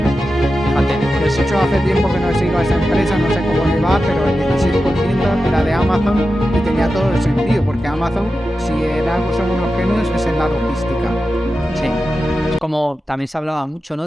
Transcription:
Already playing: G#3 G#4
0.03 C#2 C#3 C#4 F4 G#4 C#5, taiko
0.16 C#2 G#3 G#4 C#5, taiko low-mid
0.40 C#2 C#3 C#4 F4 G#4
0.65 C#2 C#4 F4 G#4, taiko low-mid
0.77 C#2 C#3 C#4 F4 G#4, taiko
0.89 C#2 C#4 G#4 C#5
1.01 C#2 C#3 C#4 F4 G#4 A#4
1.13 C#2 C#4 G#4 C#5
1.26 taiko low-mid
1.36 C#2 C#3 C#4 F4 G#4
1.61 C#2 C#4 F4 G#4, taiko low-mid
1.73 C#2 C#3 C#4 F4 G#4, taiko
1.86 taiko low-mid
1.97 G#1 G#3 B3 G#4 B4, taiko
2.09 G#1 D#4 G#4 B4, taiko low-mid
2.33 G#1 G#3 G#4
2.45 D#4
2.57 G#1 G#4 A#4, taiko low-mid
2.69 G#1 G#3 G#4, taiko
2.81 G#1 G#4 B4
2.93 G#1 G#3 G#4
3.05 G#1 G#4 B4
3.17 taiko low-mid
3.28 G#1 G#3 G#4
3.52 G#1 G#4 A#4, taiko low-mid
3.64 G#1 G#3 G#4, taiko
3.77 taiko low-mid
3.88 F#1 F#3 A#3 C#4 F#4 A#4, taiko
4.00 F#1 C#4 A#4 C#5, taiko low-mid
4.24 F#1 F#3 C#4 F#4 A#4
4.37 C#4
4.49 F#1 F#4 A#4, taiko low-mid
4.60 F#1 F#3 C#4 F#4 A#4, taiko
4.72 F#1 F#4 A#4 C#5
4.84 F#1 F#3 A#3 C#4 F#4 A#4
4.96 F#1 F#4 A#4 C#5
5.09 taiko low-mid
5.19 F#1 F#3 C#4 F#4 A#4
5.43 F#1 F#4 A#4, taiko low-mid
5.56 F#1 F#3 C#4 F#4 A#4, taiko
5.70 taiko low-mid
5.80 G#1 G#3 D#4 G#4 A#4, taiko
5.93 G#1 G#4 A#4, taiko low-mid
6.06 D#6
6.16 G#1 G#3 D#4 A#4
6.40 G#1 G#4 A#4, taiko low-mid
6.52 G#1 G#3 A#3 D#4 A#4, taiko
6.64 G#1 A#4
6.75 A#1 A#3 D4 F4 A#4
6.88 A#1 A#4
7.01 taiko low-mid
7.12 A#1 A#3 D4 A#4
7.25 taiko low-mid
7.37 A#1 F4 A#4, taiko high
7.48 A#1 A#3 D4 A#4, taiko low-mid
7.61 taiko low
7.73 A#1 A#2 F3 A#3 F4 A#4 C#5, taiko
7.86 C#4
7.97 G#5
8.09 F4
8.21 A#3
8.33 C#4
8.45 F4
8.69 A#3
8.81 A#4
9.05 F4
9.17 A#3
9.42 F4
9.54 C#4
9.66 A#3
9.78 C#4
9.90 D#4 D#5
10.02 F4
10.14 A#3
10.25 C#4
10.37 F4
10.61 A#3
10.74 A#4
10.98 F4
11.10 A#3
11.34 F4
11.45 C#4
11.57 D#1 D#3 F#3 A#3 D#4 F#4 A#4 D#5, taiko
11.69 F#3
11.82 F#5
11.93 A#3
12.05 D#3
12.17 F#3
12.30 A#3, taiko
12.54 D#3

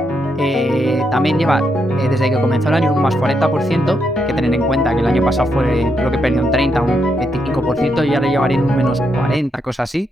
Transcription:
Already playing: F#2 E3 C#5
0.09 C#3 F#4
0.24 E4 G#4 D#5
0.38 F#4 E5 B5
0.54 G#2 A#3 A#4 F#5
0.69 D#3 D#4 A#5
0.84 B3 D#4 C#5
0.99 G#4 F#5 B5
1.14 F#3 A#4 C#6
1.29 C#3 B4 A#5
1.44 G#3 C#4 C#5 G#5
1.59 A#4 D#5 C#6
1.75 F#3 B4 G#5
1.89 C#3 G#4
2.04 F#4 G#4 D#5
2.19 G#4 D#5 B5
2.35 A#3 A#4 F#5
2.50 D#3 D#4 A#5
2.65 B3 D#4 C#5
2.80 G#4 F#5 B5
2.96 F#3 A#4 C#6
3.10 C#3 B4 A#5
3.25 G#3 C#4 C#5 G#5
3.40 A#4 D#5 C#6
3.56 F#3 B4 G#5
3.71 C#3 G#4
3.85 F#4 G#4 D#5
4.00 G#4 D#5 B5
4.16 C#2 G#3 A#4 E5
4.31 D#3 D#4 G#5
4.46 A#3 D#4 C#5
4.61 F#4 E5 A#5
4.76 E3 A#4 B5
4.91 C#3 A#4 G#5
5.06 F#3 C#4 C#5 F#5
5.21 G#4 D#5 B5
5.36 E3 B4 F#5
5.51 C#3 F#4
5.67 D#3 E4 G#4 D#5
5.82 F#4 D#5 A#5
5.97 G#3 A#4 E5
6.12 D#3 D#4 G#5
6.27 A#3 D#4 C#5
6.42 F#4 E5 A#5
6.57 E3 A#4 B5
6.73 C#3 A#4 G#5
6.87 F#3 C#4 C#5 F#5
7.03 G#4 D#5 B5
7.17 E3 B4 F#5
7.32 C#3 F#4
7.47 D#3 E4 G#4 D#5
7.63 F#4 D#5 A#5
7.77 B1 A#3 A#4 F#5
7.93 D#3 D#4 A#5
8.08 B3 D#4 C#5 G#5
8.23 G#4 F#5 B5
8.38 F#3 A#4 C#6
8.53 C#3 B4 A#5
8.68 G#3 C#4 C#5 G#5
8.83 A#4 D#5 C#6
8.98 F#3 B4 G#5
9.14 C#3 G#4
9.28 D#3 F#4 G#4 D#5

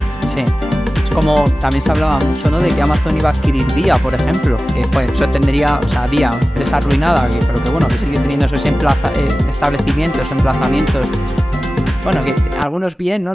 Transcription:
Already playing: G1 G3 C4 G4 A#4 C5 D5 F5 A5
0.12 shaker
0.22 G1 A#3 D4 G4 D5, open hi-hat, low conga
0.37 closed hi-hat, shaker
0.46 D1 G4, kick, closed hi-hat, shaker
0.61 A#3 D4 G4 D5 F5, closed hi-hat, shaker
0.72 G1 A#3 D4 G4 D5, open hi-hat, high conga, low conga
0.87 cross-stick, closed hi-hat, high conga, shaker
0.96 G4, kick, clap, closed hi-hat, shaker
1.11 G1 A#3 D4 G4 A#4 D5, kick, cross-stick, closed hi-hat, shaker
1.21 D5, open hi-hat, high conga
1.36 C5, closed hi-hat, shaker
1.46 C2 C3 C4 D4 E4 G4 C5 D5, kick, closed hi-hat, shaker
1.61 closed hi-hat, shaker
1.71 open hi-hat
1.85 C2 C4 E4 G4 D5, cross-stick, closed hi-hat, mid tom, high conga, shaker
1.95 C5, kick, clap, closed hi-hat, shaker
2.10 A#4, shaker
2.20 C2 C4 E4 G4 D5 G5, cross-stick, open hi-hat
2.34 closed hi-hat, shaker
2.45 G1 C5, kick, closed hi-hat, mid tom, low conga, shaker
2.60 C4 E4 G4 D5 E5, closed hi-hat, low conga, shaker
2.70 C2 C4 E4 G4 D5 G5, clap, open hi-hat, high conga
2.84 E5, closed hi-hat, shaker
2.94 C5, kick, clap, closed hi-hat, high conga, shaker
3.09 C2 C4 E4 G4 D5, cross-stick, closed hi-hat, high conga, shaker
3.20 cross-stick, mid tom, open hi-hat
3.34 closed hi-hat, shaker
3.44 C2 C4 E4 G4 C5 D5, kick, closed hi-hat, shaker
3.58 A#4, closed hi-hat, low conga, shaker
3.69 G5, open hi-hat
3.83 C2 C4 E4 G4 D5, cross-stick, closed hi-hat, mid tom, high conga, low conga, shaker
3.94 C5, kick, clap, closed hi-hat, shaker
4.08 E5, shaker
4.18 C2 C4 E4 G4 D5 G5, open hi-hat, low conga
4.33 E5, closed hi-hat, shaker
4.43 G1 C5, kick, closed hi-hat, shaker
4.58 C4 E4 G4 D5, closed hi-hat, shaker
4.68 C2 C5, open hi-hat, high conga, low conga
4.83 cross-stick, closed hi-hat, high conga, shaker
4.93 C4 E4 G4 D5 E5, kick, clap, closed hi-hat, shaker
5.07 C2 C4 E4 G4 C5 D5, kick, cross-stick, closed hi-hat, shaker
5.18 C4 E4 G4 D5, open hi-hat, high conga
5.33 closed hi-hat, shaker
5.42 A#1 D3 A#3 C4 F4 A#4 D5, kick, closed hi-hat, shaker
5.57 A5, closed hi-hat, shaker
5.68 F5, open hi-hat
5.82 A#1 C4 F4 A#4 D5, cross-stick, closed hi-hat, mid tom, high conga, shaker
5.92 A#4, kick, clap, closed hi-hat, shaker
6.07 D5, shaker
6.17 A#1 C4 F4 A#4 D5 F5, cross-stick, open hi-hat
6.32 E5, closed hi-hat, shaker
6.41 F1 A#4, kick, closed hi-hat, mid tom, low conga, shaker
6.56 C4 F4 A#4 D5, closed hi-hat, low conga, shaker
6.66 A#1 C4 F4 A#4 D5, clap, open hi-hat, high conga
6.81 closed hi-hat, shaker
6.91 A#4, kick, clap, closed hi-hat, high conga, shaker
7.05 A#1 C4 F4 A#4 D5 A5, cross-stick, closed hi-hat, high conga, shaker
7.16 F5, cross-stick, mid tom, open hi-hat
7.32 closed hi-hat, shaker
7.41 A#1 C4 F4 A#4 D5, kick, closed hi-hat, shaker
7.55 D5, closed hi-hat, low conga, shaker
7.66 F5, open hi-hat
7.79 A#1 C4 F4 A#4 D5 E5, cross-stick, closed hi-hat, mid tom, high conga, low conga, shaker
7.91 A#4, kick, clap, closed hi-hat, shaker
8.06 shaker
8.15 A#1 C4 F4 A#4 D5, open hi-hat, low conga
8.30 closed hi-hat, shaker
8.40 F1 A#4, kick, closed hi-hat, shaker
8.55 C4 F4 A#4 D5 A5, closed hi-hat, shaker
8.65 A#1 C4 F4 A#4 D5 F5, open hi-hat, high conga, low conga
8.80 cross-stick, closed hi-hat, high conga, shaker
8.90 A#4, kick, clap, closed hi-hat, shaker
9.04 A#1 C4 F4 A#4 D5, kick, cross-stick, closed hi-hat, shaker
9.15 F5, open hi-hat, high conga
9.29 E5, closed hi-hat, shaker
9.39 F1 F3 C4 F4 G4 A4 F5, kick, closed hi-hat, shaker
9.54 closed hi-hat, shaker
9.64 open hi-hat
9.78 F1 C4 G4 A4 F5, cross-stick, closed hi-hat, mid tom, high conga, shaker
9.89 F4, kick, clap, closed hi-hat, shaker
10.03 E5, shaker
10.13 F1 C4 G4 A4 C5 F5, open hi-hat
10.29 closed hi-hat, shaker
10.39 C2 F4, kick, closed hi-hat, mid tom, low conga, shaker
10.53 C4 G4 A4 F5, closed hi-hat, low conga, shaker
10.63 F1 C4 G4 A4 C5 F5, clap, open hi-hat, high conga
10.78 A4, closed hi-hat, shaker
10.88 F4, kick, clap, closed hi-hat, high conga, shaker
11.03 F1 C4 G4 A4 F5, cross-stick, closed hi-hat, high conga, shaker
11.13 cross-stick, mid tom, open hi-hat
11.28 closed hi-hat, shaker
11.38 F1 C4 F4 G4 A4 F5, kick, closed hi-hat, shaker
11.52 E5, closed hi-hat, low conga, shaker
11.63 C5, open hi-hat
11.77 F1 C4 G4 A4 F5, cross-stick, closed hi-hat, mid tom, high conga, low conga, shaker
11.87 F4, kick, clap, closed hi-hat, shaker
12.02 A4, closed hi-hat, shaker
12.12 F1 C4 G4 A4 C5 F5, cross-stick, open hi-hat, low conga
12.27 A4, closed hi-hat, shaker
12.37 C2 F4, kick, closed hi-hat, shaker
12.52 C4 G4 A4 F5, closed hi-hat, shaker

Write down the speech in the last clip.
Sí. Es como también se hablaba mucho, ¿no? De que Amazon iba a adquirir Día, por ejemplo. Que, joder, eso tendría, o sea, Día, empresa arruinada, pero que bueno, que sigue teniendo esos emplaza eh, establecimientos, emplazamientos. Bueno, que algunos bien, ¿no?